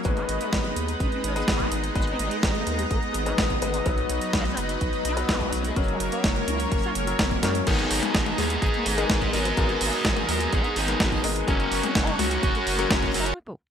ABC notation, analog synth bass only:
X:1
M:4/4
L:1/8
Q:1/4=126
K:G#m
V:1 name="Analog synth bass" clef=bass
G,,, G,,, G,,, D,, G,,, G,,, G,,, G,,, | G,,, G,,, G,,, D,, G,,, G,,, G,,, G,,, | B,,, B,,, B,,, F,,, B,,, B,,, B,,, B,,, | F,,, F,,, F,,, C,, F,,, F,,, F,,, F,, |
G,,, G,,, G,,, D,, G,,, G,,, G,,, G,,, | G,,, G,,, G,,, D,, G,,, G,,, G,,, G,,, | F,,, F,,, F,,, C,, F,,, F,,, F,,, F,,, |]